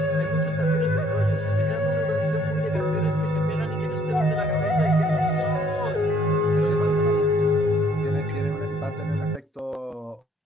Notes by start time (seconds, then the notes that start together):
Already playing: G#2 D#3 G#4 B4 C#5
0.58 C#5
0.62 B4
0.98 D#5
1.02 C#5
2.75 F#4
2.80 B4
4.13 F#5
4.21 D#5
4.62 D#5
4.70 F#5
4.79 D#5
4.85 F#5
4.92 D#5
5.02 F#5
5.09 D#5
5.18 F#5
5.29 D#5
5.51 C#5 D#5
5.95 G#4
6.10 G#4